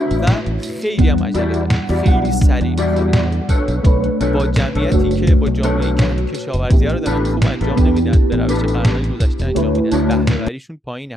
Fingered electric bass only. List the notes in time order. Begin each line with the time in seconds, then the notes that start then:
0.11 A1
0.47 A1
0.99 E2
1.34 E2
1.89 E2
2.06 B1
2.41 muted fingered electric bass stroke
2.61 E2
3.68 B1
3.84 B1
4.21 B1
4.75 B1
4.92 F#1
5.47 B1
6.54 F#1
6.70 A1
7.06 A1
7.61 A1
7.77 E2
8.13 muted fingered electric bass stroke
8.32 A1
9.40 E1
9.56 D2
9.92 D2